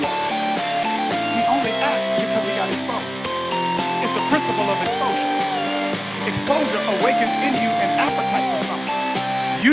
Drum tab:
CC |x-----|------|------|------|
HH |--x-x-|x-x-x-|x-x-x-|x-x-x-|
SD |--o-o-|--o-o-|--o-o-|--o-o-|
BD |o-----|o-----|o-----|o-----|

CC |x-----|------|
HH |--x-x-|x-x-x-|
SD |--o-o-|--o-o-|
BD |o-----|o-----|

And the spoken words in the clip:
water. He only asked because he got exposed. It's the principle of exposure. Exposure awakens in you an appetite for something. You